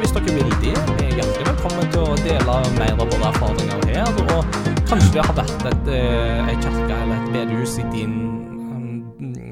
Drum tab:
HH |xxoxxxoxxxoxxxox|xxoxxxoxxxoxxxox|xxoxxxoxxxoxxxox|----------------|
CP |----x-x-----x---|----x-------x---|----x-x-----x---|----------------|
CG |O--O--O--O--O--O|--O--O--O--O--O-|-O--O--O--O--O--|----------------|
BD |o---o---o---o---|o---o---o---o---|o---o---o---o---|o---------------|

HH |----------------|
CP |----------------|
CG |----------------|
BD |----------------|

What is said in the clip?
hvis dere vil det. Vi er hjertelig velkommen til å dele mer av våre erfaringer her. Og kanskje det har vært et, ei kirke eller et bedehus i din um,